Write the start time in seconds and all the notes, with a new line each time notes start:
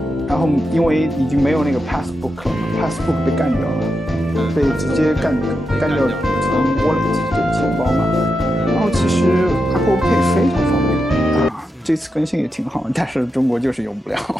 Already playing: C2 G3 A3 C4 E4 A#4
0.15 G3
0.28 F2 F3 A3 C4 F4 A4, concert bass drum, snare
0.57 snare
0.70 snare
0.84 F2, concert bass drum
1.10 snare
1.37 F2, concert bass drum, snare
1.91 F2, concert bass drum, snare
2.45 A1 C5, concert bass drum, snare, crash
2.72 A3 C4 A4, snare
2.86 snare
2.98 E2 C4 E5, concert bass drum, snare
3.26 A3 C4 A4, snare
3.53 A1 D5, concert bass drum
3.80 A3 C4 A4, snare
4.08 E2 E4, concert bass drum, snare
4.34 A3 C4 A4 C5, snare
4.49 snare
4.61 G1 A#3 A#4, concert bass drum, snare, crash
4.88 A#3 C4 E4, snare
5.03 snare
5.15 G1, concert bass drum, snare
5.41 A#3 C4 E4 G4, snare
5.68 G1 D4 A#4, concert bass drum
5.96 A#3 C4 E4, snare
6.23 G1 A#3 C5, concert bass drum, snare
6.50 A#3 C4 D4 E4, snare
6.64 snare
6.77 A1 C4 C5, concert bass drum, snare, crash
7.04 A3 C4 F4, snare
7.18 snare
7.30 A1 A3 F5, concert bass drum, snare
7.57 A3 C4 D4 F4, snare
7.85 A1 C4 E5, concert bass drum
8.12 A3 C4 D4 F4, snare
8.40 A1 C4, concert bass drum, snare
8.66 A3 A#3 C4 F4 D5, snare
8.81 snare
8.94 F2 A3 C5, concert bass drum, snare, crash
9.21 A3 C4 F4, snare
9.35 snare
9.48 C2 C4, concert bass drum, snare
9.75 A3 C4 F4 A4, snare
10.01 F2 F4 C5, concert bass drum, snare
10.29 A3 C4 F4
10.55 C2 D4 D5, concert bass drum, snare
10.83 A3 C4 F4
11.10 D#2 C4 D#5, concert bass drum, snare, crash
11.37 G3 A#3 C4 G4, snare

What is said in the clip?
然后因为已经没有那个 Passbook 了嘛，Passbook 被干掉了，嗯，被直接干干掉 成 Wallet，就是钱包嘛。然嗯，后其实 Apple Pay 非常方便 啊，嗯这次更新也挺好，但是中国就是用不了。